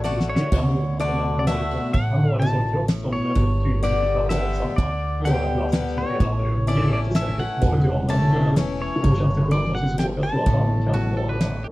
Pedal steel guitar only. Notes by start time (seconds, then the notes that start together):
0.29 C#5
1.01 D5
1.39 D5
1.47 E5
1.93 F#5
2.40 A5
3.13 C#5
3.84 D5
4.29 E5
4.76 D5
5.25 G5
5.98 C#5
6.68 D5
6.93 D5
7.16 E5
7.40 F#5
8.10 A5
8.82 C#5
9.52 D5
9.75 F#5
9.99 G5
10.23 A5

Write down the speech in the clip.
Inte i flera månader, men han har, lite en, han har en sån kropp som eh, tydligen inte klarar av samma Mm. hårda belastning som en del andra gör. Genetiskt säkert, vad vet jag. Men Mm. eh, då känns det skönt att ha Cissoko. För jag tror att han kan vara